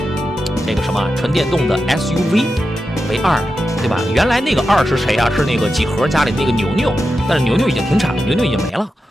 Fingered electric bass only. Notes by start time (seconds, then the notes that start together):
Already playing: F#1
0.37 G1
0.56 E2
0.77 C2
1.27 C2
1.48 B1
1.97 C2
2.18 A2
2.57 A1
2.87 A1
3.08 G1
3.59 A1
3.78 F#2
4.17 G1
4.50 G1
4.69 F#1
5.18 G1
5.39 E2
5.78 G1
6.07 G1
6.29 F#1
6.78 G1
6.99 E2
7.18 C2
7.69 C2
7.89 B1
8.38 C2
8.59 B1